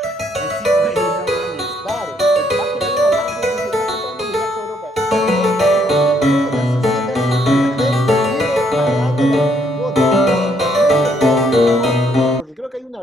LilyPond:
<<
  \new Staff \with { instrumentName = "Harpsichord" } { \time 4/4 \key d \major \tempo 4 = 96 << { e''16 gis''16 fis''16 e''16 d''8 cis''8 b'4 e''8 d''16 cis''16 | b'8 cis''16 d''16 e''16 gis''16 fis''16 e''2~ e''16 | fis''4 d''4 e''2~ | e''4 cis''2. |
\key a \dorian a'8 b'8 c''16 d''16 e''16 fis''16 e''4 dis''4 | } \\ { r16 e''16 cis''8 b'8 a'8 gis'8 fis'8 e'8 fis'8 | gis'8 fis'8 e'8 b'8 a'16 fis'8 gis'16 a'4 | a'16 cis''16 b'16 a'16 g'8 fis'8 e'4 a'8 g'16 fis'16 | e'8 fis'16 g'16 a'16 cis''16 b'16 a'2~ a'16 |
e'4 fis'8 g'8 a'16 g'16 fis'16 e'16 dis'4 | } >> }
  \new Staff \with { instrumentName = "Harpsichord" } { \clef bass \time 4/4 \key d \major r1 | r1 | r16 a16 fis8 e8 d8 cis8 b,8 a,8 b,8 | cis8 b,8 a,8 e8 d16 b,8 cis16 d4 |
\key a \dorian c16 g16 fis8 e8 d8 c8 bes,8 b,8 c8 | }
>>